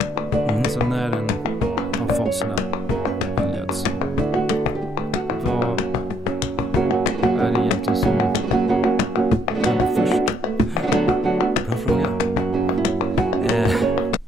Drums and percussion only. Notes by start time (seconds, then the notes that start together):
0.00 cajon slap, clap
0.32 cajon bass
0.65 cajon slap, clap
0.81 cajon bass
0.98 cajon slap
1.13 cajon slap
1.29 cajon slap, clap
1.61 cajon bass
1.78 cajon slap
1.93 cajon slap, clap
2.10 cajon bass
2.26 cajon slap
2.42 cajon slap, clap
2.58 cajon slap, clap
2.89 cajon bass
3.05 cajon slap
3.21 cajon slap, clap
3.37 cajon bass
3.70 cajon slap
3.85 cajon slap, clap
4.02 clap
4.18 cajon bass
4.49 cajon slap, clap
4.66 cajon bass
4.82 cajon slap
4.97 cajon slap
5.14 cajon slap, clap
5.46 cajon bass
5.78 cajon slap, clap
5.94 cajon bass, clap
6.10 cajon slap
6.26 cajon slap
6.42 cajon bass, clap
6.59 cajon bass, clap
6.74 cajon bass
6.91 clap
7.06 cajon slap, clap
7.23 cajon bass
7.39 cajon slap
7.55 cajon slap
7.71 cajon slap, clap
7.88 clap
8.03 cajon bass
8.19 cajon slap
8.35 cajon slap, clap
8.51 cajon bass
8.84 cajon slap
8.99 cajon slap, clap
9.31 cajon bass
9.48 cajon slap
9.64 cajon slap, clap
9.80 cajon bass, clap
10.12 cajon slap
10.28 cajon slap, clap
10.60 cajon bass
10.76 cajon slap
10.92 cajon slap, clap
11.08 cajon bass, clap
11.25 cajon slap
11.56 cajon slap, clap
11.88 cajon bass
12.20 cajon slap, clap
12.36 cajon bass
12.53 cajon slap
12.69 cajon slap
12.85 cajon slap, clap
13.01 clap
13.18 cajon bass
13.34 cajon slap
13.49 cajon slap, clap
13.65 cajon bass
13.81 cajon slap
13.97 cajon slap
14.13 cajon slap, clap